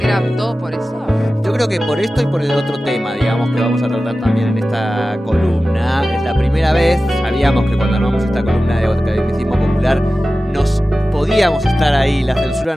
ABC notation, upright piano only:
X:1
M:12/8
L:1/8
Q:3/8=57
K:Bdor
V:1 name="Upright piano"
[^DAc] [DAc] [DAc] [DAc] [DAc] [DAB] [DAc] [DAc] [DAc] [DAc] [DAc] [DAc] | [=GBc] [GBc] [GBc] [GBc] [GBc] [GBc] [GBc] [GBc] [GBc] [GBc] [GBc] [GBe] | [FGd] [FGd] [FGd] [FGd] [FGd] [FGe] [FGd] [FGd] [FGd] [FGd] [FGd] [FGd] |]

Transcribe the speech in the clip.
Eh, era todo por eso? Yo creo que por esto y por el otro tema, digamos, que vamos a tratar también en esta columna, es la primera vez, sabíamos que cuando armamos esta columna de academicismo popular, nos podíamos estar ahí, la censura